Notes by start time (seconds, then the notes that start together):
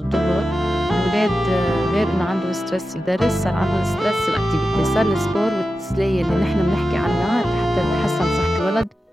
Already playing: C2 E3 G3 A3 C4 G4
0.12 D2 D3 F3 A3 C4 E4 E5
0.52 F4
0.89 A#1 C#3 F3 G#3 A#3 F4 G#4
1.12 muted fretless electric bass stroke
1.28 A#1 G4
1.65 A1 C3 E3 G3 A3 E4
1.89 E2
2.05 F4
2.26 E4
3.19 G1 B2 F3 G3 A3 E4 E5
3.60 F4
3.99 A4
4.19 muted fretless electric bass stroke
4.36 A1 G4
4.73 C2 C3 E3 G3 A3 D4
4.83 E4
4.96 G1
5.14 F4
5.35 E4
5.90 C2
6.22 F4
6.27 D2 D3 F3 A3 C4 D#4 E4
6.36 E5
6.68 F4
7.04 A#1 C3 F3 G#3 A#3 F4 G#4
7.11 C#3
7.44 A#1 F4
7.80 D2 D3 F3 A3 B3 D4
7.90 E5
8.04 D3
8.21 D2 A4
8.42 E2
8.59 D4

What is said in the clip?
الظهر. الاولاد غير إنه عندهم stress الدرس صار عندهم stress ال activity صار ال sport والتسلية اللي نحن بنحكي عنها حتى تحسن صحة الولد